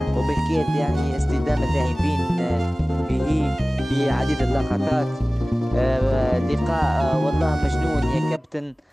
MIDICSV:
0, 0, Header, 1, 4, 480
1, 0, Start_track
1, 0, Tempo, 402685
1, 441, Time_signature, 4, 2, 24, 8
1, 9982, End_track
2, 0, Start_track
2, 0, Title_t, "Violin"
2, 0, Program_c, 0, 40
2, 0, Note_on_c, 0, 75, 105
2, 143, Note_off_c, 0, 75, 0
2, 190, Note_on_c, 0, 82, 114
2, 669, Note_on_c, 0, 80, 116
2, 687, Note_off_c, 0, 82, 0
2, 1141, Note_off_c, 0, 80, 0
2, 1148, Note_on_c, 0, 78, 96
2, 1237, Note_off_c, 0, 78, 0
2, 1244, Note_on_c, 0, 78, 80
2, 1306, Note_off_c, 0, 78, 0
2, 1313, Note_on_c, 0, 78, 80
2, 1409, Note_off_c, 0, 78, 0
2, 1429, Note_on_c, 0, 78, 75
2, 1509, Note_off_c, 0, 78, 0
2, 1516, Note_on_c, 0, 78, 84
2, 1595, Note_off_c, 0, 78, 0
2, 1602, Note_on_c, 0, 78, 70
2, 1690, Note_off_c, 0, 78, 0
2, 1697, Note_on_c, 0, 78, 96
2, 1873, Note_on_c, 0, 82, 114
2, 1891, Note_off_c, 0, 78, 0
2, 2348, Note_off_c, 0, 82, 0
2, 2355, Note_on_c, 0, 81, 105
2, 2833, Note_on_c, 0, 77, 97
2, 2851, Note_off_c, 0, 81, 0
2, 3072, Note_off_c, 0, 77, 0
2, 3079, Note_on_c, 0, 77, 98
2, 3160, Note_off_c, 0, 77, 0
2, 3168, Note_on_c, 0, 77, 63
2, 3253, Note_off_c, 0, 77, 0
2, 3259, Note_on_c, 0, 77, 74
2, 3337, Note_off_c, 0, 77, 0
2, 3345, Note_on_c, 0, 77, 58
2, 3431, Note_off_c, 0, 77, 0
2, 3439, Note_on_c, 0, 77, 70
2, 3520, Note_off_c, 0, 77, 0
2, 3529, Note_on_c, 0, 77, 56
2, 3613, Note_off_c, 0, 77, 0
2, 3623, Note_on_c, 0, 77, 69
2, 3697, Note_off_c, 0, 77, 0
2, 3704, Note_on_c, 0, 77, 62
2, 3787, Note_off_c, 0, 77, 0
2, 3793, Note_on_c, 0, 77, 72
2, 3871, Note_off_c, 0, 77, 0
2, 3879, Note_on_c, 0, 77, 69
2, 3966, Note_off_c, 0, 77, 0
2, 4037, Note_on_c, 0, 77, 92
2, 4274, Note_on_c, 0, 75, 90
2, 4292, Note_off_c, 0, 77, 0
2, 4509, Note_on_c, 0, 79, 100
2, 4527, Note_off_c, 0, 75, 0
2, 4979, Note_off_c, 0, 79, 0
2, 4986, Note_on_c, 0, 79, 102
2, 5237, Note_on_c, 0, 77, 96
2, 5255, Note_off_c, 0, 79, 0
2, 5480, Note_on_c, 0, 75, 86
2, 5498, Note_off_c, 0, 77, 0
2, 5707, Note_off_c, 0, 75, 0
2, 5714, Note_on_c, 0, 75, 92
2, 5941, Note_off_c, 0, 75, 0
2, 5946, Note_on_c, 0, 74, 79
2, 6040, Note_off_c, 0, 74, 0
2, 6049, Note_on_c, 0, 74, 68
2, 6114, Note_off_c, 0, 74, 0
2, 6121, Note_on_c, 0, 74, 63
2, 6213, Note_off_c, 0, 74, 0
2, 6222, Note_on_c, 0, 74, 54
2, 6313, Note_off_c, 0, 74, 0
2, 6321, Note_on_c, 0, 74, 65
2, 6402, Note_off_c, 0, 74, 0
2, 6407, Note_on_c, 0, 74, 59
2, 6492, Note_off_c, 0, 74, 0
2, 6509, Note_on_c, 0, 74, 58
2, 6590, Note_off_c, 0, 74, 0
2, 6597, Note_on_c, 0, 74, 62
2, 6674, Note_off_c, 0, 74, 0
2, 6682, Note_on_c, 0, 74, 66
2, 6761, Note_off_c, 0, 74, 0
2, 6769, Note_on_c, 0, 74, 52
2, 6851, Note_off_c, 0, 74, 0
2, 6864, Note_on_c, 0, 74, 64
2, 6932, Note_off_c, 0, 74, 0
2, 6939, Note_on_c, 0, 74, 49
2, 7029, Note_off_c, 0, 74, 0
2, 7043, Note_on_c, 0, 74, 66
2, 7109, Note_off_c, 0, 74, 0
2, 7117, Note_on_c, 0, 74, 57
2, 7194, Note_off_c, 0, 74, 0
2, 7201, Note_on_c, 0, 74, 71
2, 7286, Note_off_c, 0, 74, 0
2, 7293, Note_on_c, 0, 74, 53
2, 7356, Note_off_c, 0, 74, 0
2, 7363, Note_on_c, 0, 74, 68
2, 7460, Note_off_c, 0, 74, 0
2, 7467, Note_on_c, 0, 74, 59
2, 7550, Note_off_c, 0, 74, 0
2, 7557, Note_on_c, 0, 74, 77
2, 7630, Note_off_c, 0, 74, 0
2, 7637, Note_on_c, 0, 74, 81
2, 7850, Note_on_c, 0, 82, 104
2, 7868, Note_off_c, 0, 74, 0
2, 8346, Note_on_c, 0, 80, 102
2, 8364, Note_off_c, 0, 82, 0
2, 8831, Note_on_c, 0, 78, 105
2, 8849, Note_off_c, 0, 80, 0
2, 9556, Note_on_c, 0, 82, 103
2, 9574, Note_off_c, 0, 78, 0
2, 9982, Note_off_c, 0, 82, 0
2, 9982, End_track
3, 0, Start_track
3, 0, Title_t, "Steel pan"
3, 0, Program_c, 1, 114
3, 193, Note_on_c, 1, 60, 74
3, 194, Note_on_c, 1, 63, 72
3, 202, Note_on_c, 1, 68, 82
3, 437, Note_off_c, 1, 60, 0
3, 437, Note_off_c, 1, 63, 0
3, 441, Note_off_c, 1, 68, 0
3, 677, Note_on_c, 1, 63, 62
3, 678, Note_on_c, 1, 58, 76
3, 684, Note_on_c, 1, 66, 75
3, 827, Note_off_c, 1, 63, 0
3, 828, Note_off_c, 1, 58, 0
3, 831, Note_off_c, 1, 66, 0
3, 924, Note_on_c, 1, 58, 76
3, 926, Note_on_c, 1, 63, 64
3, 930, Note_on_c, 1, 65, 82
3, 998, Note_off_c, 1, 58, 0
3, 999, Note_off_c, 1, 63, 0
3, 1001, Note_off_c, 1, 65, 0
3, 1054, Note_on_c, 1, 58, 72
3, 1060, Note_on_c, 1, 63, 69
3, 1064, Note_on_c, 1, 66, 86
3, 1119, Note_off_c, 1, 58, 0
3, 1122, Note_off_c, 1, 63, 0
3, 1124, Note_off_c, 1, 66, 0
3, 1166, Note_on_c, 1, 63, 69
3, 1167, Note_on_c, 1, 68, 85
3, 1168, Note_on_c, 1, 58, 78
3, 1381, Note_off_c, 1, 63, 0
3, 1381, Note_off_c, 1, 68, 0
3, 1382, Note_off_c, 1, 58, 0
3, 1539, Note_on_c, 1, 63, 72
3, 1540, Note_on_c, 1, 58, 69
3, 1542, Note_on_c, 1, 66, 87
3, 1601, Note_off_c, 1, 63, 0
3, 1602, Note_off_c, 1, 58, 0
3, 1603, Note_off_c, 1, 66, 0
3, 1654, Note_on_c, 1, 63, 68
3, 1656, Note_on_c, 1, 58, 74
3, 1662, Note_on_c, 1, 66, 76
3, 1796, Note_off_c, 1, 63, 0
3, 1797, Note_off_c, 1, 58, 0
3, 1800, Note_off_c, 1, 66, 0
3, 1896, Note_on_c, 1, 58, 73
3, 1898, Note_on_c, 1, 63, 77
3, 1900, Note_on_c, 1, 65, 88
3, 2037, Note_off_c, 1, 58, 0
3, 2038, Note_off_c, 1, 63, 0
3, 2039, Note_off_c, 1, 65, 0
3, 2137, Note_on_c, 1, 58, 73
3, 2142, Note_on_c, 1, 63, 71
3, 2145, Note_on_c, 1, 66, 86
3, 2369, Note_off_c, 1, 58, 0
3, 2372, Note_off_c, 1, 63, 0
3, 2373, Note_off_c, 1, 66, 0
3, 2605, Note_on_c, 1, 60, 70
3, 2606, Note_on_c, 1, 65, 67
3, 2608, Note_on_c, 1, 69, 82
3, 2751, Note_off_c, 1, 60, 0
3, 2752, Note_off_c, 1, 65, 0
3, 2753, Note_off_c, 1, 69, 0
3, 2844, Note_on_c, 1, 65, 65
3, 2845, Note_on_c, 1, 69, 78
3, 2848, Note_on_c, 1, 60, 72
3, 2918, Note_off_c, 1, 65, 0
3, 2918, Note_off_c, 1, 69, 0
3, 2920, Note_off_c, 1, 60, 0
3, 2970, Note_on_c, 1, 60, 72
3, 2974, Note_on_c, 1, 65, 64
3, 2978, Note_on_c, 1, 69, 84
3, 3037, Note_off_c, 1, 60, 0
3, 3039, Note_off_c, 1, 65, 0
3, 3041, Note_off_c, 1, 69, 0
3, 3089, Note_on_c, 1, 60, 76
3, 3090, Note_on_c, 1, 65, 70
3, 3095, Note_on_c, 1, 69, 80
3, 3302, Note_off_c, 1, 60, 0
3, 3303, Note_off_c, 1, 65, 0
3, 3305, Note_off_c, 1, 69, 0
3, 3449, Note_on_c, 1, 60, 70
3, 3449, Note_on_c, 1, 65, 67
3, 3451, Note_on_c, 1, 69, 84
3, 3516, Note_off_c, 1, 60, 0
3, 3516, Note_off_c, 1, 65, 0
3, 3517, Note_off_c, 1, 69, 0
3, 3559, Note_on_c, 1, 60, 72
3, 3564, Note_on_c, 1, 65, 63
3, 3568, Note_on_c, 1, 69, 80
3, 3708, Note_off_c, 1, 60, 0
3, 3711, Note_off_c, 1, 65, 0
3, 3713, Note_off_c, 1, 69, 0
3, 3806, Note_on_c, 1, 60, 81
3, 3811, Note_on_c, 1, 65, 70
3, 3812, Note_on_c, 1, 72, 81
3, 3952, Note_off_c, 1, 60, 0
3, 3954, Note_off_c, 1, 65, 0
3, 3955, Note_off_c, 1, 72, 0
3, 4049, Note_on_c, 1, 65, 73
3, 4050, Note_on_c, 1, 60, 68
3, 4053, Note_on_c, 1, 69, 81
3, 4285, Note_off_c, 1, 60, 0
3, 4285, Note_off_c, 1, 65, 0
3, 4287, Note_off_c, 1, 69, 0
3, 4517, Note_on_c, 1, 60, 74
3, 4517, Note_on_c, 1, 63, 65
3, 4522, Note_on_c, 1, 67, 76
3, 4667, Note_off_c, 1, 60, 0
3, 4668, Note_off_c, 1, 63, 0
3, 4670, Note_off_c, 1, 67, 0
3, 4762, Note_on_c, 1, 60, 74
3, 4763, Note_on_c, 1, 63, 68
3, 4767, Note_on_c, 1, 67, 83
3, 4837, Note_off_c, 1, 60, 0
3, 4837, Note_off_c, 1, 63, 0
3, 4839, Note_off_c, 1, 67, 0
3, 4879, Note_on_c, 1, 60, 73
3, 4882, Note_on_c, 1, 63, 62
3, 4889, Note_on_c, 1, 67, 81
3, 4951, Note_off_c, 1, 60, 0
3, 4953, Note_off_c, 1, 63, 0
3, 4956, Note_off_c, 1, 67, 0
3, 4999, Note_on_c, 1, 67, 87
3, 5000, Note_on_c, 1, 60, 73
3, 5000, Note_on_c, 1, 63, 65
3, 5217, Note_off_c, 1, 63, 0
3, 5217, Note_off_c, 1, 67, 0
3, 5218, Note_off_c, 1, 60, 0
3, 5361, Note_on_c, 1, 60, 71
3, 5366, Note_on_c, 1, 63, 69
3, 5368, Note_on_c, 1, 67, 78
3, 5432, Note_off_c, 1, 60, 0
3, 5435, Note_off_c, 1, 63, 0
3, 5436, Note_off_c, 1, 67, 0
3, 5481, Note_on_c, 1, 60, 66
3, 5485, Note_on_c, 1, 63, 65
3, 5486, Note_on_c, 1, 66, 79
3, 5629, Note_off_c, 1, 60, 0
3, 5631, Note_off_c, 1, 63, 0
3, 5632, Note_off_c, 1, 66, 0
3, 5718, Note_on_c, 1, 60, 82
3, 5720, Note_on_c, 1, 67, 91
3, 5722, Note_on_c, 1, 63, 70
3, 5868, Note_off_c, 1, 60, 0
3, 5869, Note_off_c, 1, 67, 0
3, 5870, Note_off_c, 1, 63, 0
3, 5960, Note_on_c, 1, 60, 80
3, 5966, Note_on_c, 1, 63, 71
3, 5967, Note_on_c, 1, 67, 89
3, 6201, Note_off_c, 1, 60, 0
3, 6204, Note_off_c, 1, 63, 0
3, 6204, Note_off_c, 1, 67, 0
3, 6445, Note_on_c, 1, 65, 76
3, 6446, Note_on_c, 1, 58, 66
3, 6449, Note_on_c, 1, 62, 67
3, 6592, Note_off_c, 1, 58, 0
3, 6592, Note_off_c, 1, 65, 0
3, 6593, Note_off_c, 1, 62, 0
3, 6687, Note_on_c, 1, 58, 72
3, 6689, Note_on_c, 1, 62, 65
3, 6694, Note_on_c, 1, 65, 80
3, 6759, Note_off_c, 1, 58, 0
3, 6760, Note_off_c, 1, 62, 0
3, 6763, Note_off_c, 1, 65, 0
3, 6821, Note_on_c, 1, 58, 80
3, 6823, Note_on_c, 1, 62, 67
3, 6828, Note_on_c, 1, 65, 84
3, 6883, Note_off_c, 1, 58, 0
3, 6884, Note_off_c, 1, 62, 0
3, 6886, Note_off_c, 1, 65, 0
3, 6933, Note_on_c, 1, 58, 84
3, 6933, Note_on_c, 1, 62, 70
3, 6937, Note_on_c, 1, 65, 91
3, 7144, Note_off_c, 1, 58, 0
3, 7144, Note_off_c, 1, 62, 0
3, 7146, Note_off_c, 1, 65, 0
3, 7292, Note_on_c, 1, 58, 83
3, 7297, Note_on_c, 1, 62, 69
3, 7298, Note_on_c, 1, 68, 86
3, 7358, Note_off_c, 1, 58, 0
3, 7360, Note_off_c, 1, 62, 0
3, 7361, Note_off_c, 1, 68, 0
3, 7404, Note_on_c, 1, 58, 70
3, 7411, Note_on_c, 1, 62, 70
3, 7413, Note_on_c, 1, 65, 86
3, 7551, Note_off_c, 1, 58, 0
3, 7555, Note_off_c, 1, 62, 0
3, 7556, Note_off_c, 1, 65, 0
3, 7642, Note_on_c, 1, 58, 77
3, 7648, Note_on_c, 1, 62, 72
3, 7649, Note_on_c, 1, 65, 82
3, 7790, Note_off_c, 1, 58, 0
3, 7793, Note_off_c, 1, 62, 0
3, 7794, Note_off_c, 1, 65, 0
3, 7880, Note_on_c, 1, 58, 78
3, 7884, Note_on_c, 1, 62, 69
3, 7887, Note_on_c, 1, 65, 91
3, 8121, Note_off_c, 1, 58, 0
3, 8123, Note_off_c, 1, 62, 0
3, 8125, Note_off_c, 1, 65, 0
3, 8366, Note_on_c, 1, 58, 74
3, 8368, Note_on_c, 1, 63, 69
3, 8370, Note_on_c, 1, 66, 84
3, 8512, Note_off_c, 1, 58, 0
3, 8513, Note_off_c, 1, 63, 0
3, 8515, Note_off_c, 1, 66, 0
3, 8600, Note_on_c, 1, 63, 72
3, 8601, Note_on_c, 1, 58, 73
3, 8602, Note_on_c, 1, 65, 81
3, 8677, Note_off_c, 1, 58, 0
3, 8677, Note_off_c, 1, 63, 0
3, 8677, Note_off_c, 1, 65, 0
3, 8732, Note_on_c, 1, 63, 66
3, 8734, Note_on_c, 1, 66, 86
3, 8735, Note_on_c, 1, 58, 72
3, 8799, Note_off_c, 1, 63, 0
3, 8800, Note_off_c, 1, 58, 0
3, 8800, Note_off_c, 1, 66, 0
3, 8841, Note_on_c, 1, 58, 80
3, 8845, Note_on_c, 1, 63, 76
3, 8847, Note_on_c, 1, 66, 85
3, 9059, Note_off_c, 1, 58, 0
3, 9061, Note_off_c, 1, 63, 0
3, 9062, Note_off_c, 1, 66, 0
3, 9212, Note_on_c, 1, 58, 77
3, 9215, Note_on_c, 1, 63, 75
3, 9219, Note_on_c, 1, 66, 84
3, 9279, Note_off_c, 1, 58, 0
3, 9280, Note_off_c, 1, 63, 0
3, 9282, Note_off_c, 1, 66, 0
3, 9338, Note_on_c, 1, 63, 63
3, 9339, Note_on_c, 1, 58, 71
3, 9341, Note_on_c, 1, 66, 80
3, 9479, Note_off_c, 1, 58, 0
3, 9479, Note_off_c, 1, 63, 0
3, 9480, Note_off_c, 1, 66, 0
3, 9570, Note_on_c, 1, 58, 82
3, 9573, Note_on_c, 1, 66, 90
3, 9575, Note_on_c, 1, 63, 69
3, 9715, Note_off_c, 1, 58, 0
3, 9717, Note_off_c, 1, 66, 0
3, 9718, Note_off_c, 1, 63, 0
3, 9804, Note_on_c, 1, 58, 79
3, 9808, Note_on_c, 1, 63, 72
3, 9809, Note_on_c, 1, 66, 85
3, 9982, Note_off_c, 1, 58, 0
3, 9982, Note_off_c, 1, 63, 0
3, 9982, Note_off_c, 1, 66, 0
3, 9982, End_track
4, 0, Start_track
4, 0, Title_t, "Fingered electric bass"
4, 0, Program_c, 2, 33
4, 85, Note_on_c, 2, 37, 89
4, 354, Note_off_c, 2, 37, 0
4, 440, Note_on_c, 2, 39, 109
4, 717, Note_off_c, 2, 39, 0
4, 805, Note_on_c, 2, 51, 90
4, 987, Note_off_c, 2, 51, 0
4, 1047, Note_on_c, 2, 39, 91
4, 1315, Note_off_c, 2, 39, 0
4, 1405, Note_on_c, 2, 37, 92
4, 1680, Note_off_c, 2, 37, 0
4, 1776, Note_on_c, 2, 34, 92
4, 1954, Note_off_c, 2, 34, 0
4, 2012, Note_on_c, 2, 39, 92
4, 2278, Note_off_c, 2, 39, 0
4, 2372, Note_on_c, 2, 41, 97
4, 2645, Note_off_c, 2, 41, 0
4, 2734, Note_on_c, 2, 53, 93
4, 2913, Note_off_c, 2, 53, 0
4, 2975, Note_on_c, 2, 41, 78
4, 3240, Note_off_c, 2, 41, 0
4, 3327, Note_on_c, 2, 39, 102
4, 3601, Note_off_c, 2, 39, 0
4, 3689, Note_on_c, 2, 36, 92
4, 3870, Note_off_c, 2, 36, 0
4, 3933, Note_on_c, 2, 37, 97
4, 4199, Note_off_c, 2, 37, 0
4, 4283, Note_on_c, 2, 36, 92
4, 4559, Note_off_c, 2, 36, 0
4, 4653, Note_on_c, 2, 48, 87
4, 4832, Note_off_c, 2, 48, 0
4, 4892, Note_on_c, 2, 36, 79
4, 5158, Note_off_c, 2, 36, 0
4, 5244, Note_on_c, 2, 34, 100
4, 5520, Note_off_c, 2, 34, 0
4, 5609, Note_on_c, 2, 43, 94
4, 5789, Note_off_c, 2, 43, 0
4, 5854, Note_on_c, 2, 48, 91
4, 6120, Note_off_c, 2, 48, 0
4, 6200, Note_on_c, 2, 34, 97
4, 6477, Note_off_c, 2, 34, 0
4, 6575, Note_on_c, 2, 46, 88
4, 6754, Note_off_c, 2, 46, 0
4, 6807, Note_on_c, 2, 34, 83
4, 7075, Note_off_c, 2, 34, 0
4, 7165, Note_on_c, 2, 32, 102
4, 7441, Note_off_c, 2, 32, 0
4, 7535, Note_on_c, 2, 41, 94
4, 7713, Note_off_c, 2, 41, 0
4, 7773, Note_on_c, 2, 38, 88
4, 8039, Note_off_c, 2, 38, 0
4, 8127, Note_on_c, 2, 39, 100
4, 8402, Note_off_c, 2, 39, 0
4, 8493, Note_on_c, 2, 51, 89
4, 8673, Note_off_c, 2, 51, 0
4, 8734, Note_on_c, 2, 39, 84
4, 9000, Note_off_c, 2, 39, 0
4, 9091, Note_on_c, 2, 37, 106
4, 9365, Note_off_c, 2, 37, 0
4, 9463, Note_on_c, 2, 34, 95
4, 9640, Note_off_c, 2, 34, 0
4, 9699, Note_on_c, 2, 51, 91
4, 9964, Note_off_c, 2, 51, 0
4, 9982, End_track
0, 0, End_of_file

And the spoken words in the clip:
وبالكاد يعني استدام اللاعبين به في عديد اللقطات. آه لقاء آه والله مجنون يا كابتن.